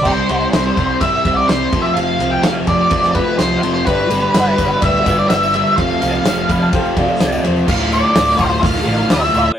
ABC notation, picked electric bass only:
X:1
M:4/4
L:1/8
Q:1/4=126
K:Ddor
V:1 name="Picked electric bass" clef=bass
C,, C,, C,, C,, G,,, C,, C,, F,,, | F,,, C,, F,,, F,,, F,,,2 C,, F,,, | G,,, G,,, G,,, G,,, D,,, G,,, G,,,2 | F,,, C,, F,,, F,,, F,,,2 C,, E,,, |
D,,,2 D,,, D,,, D,,, A,,, D,, D,,, |]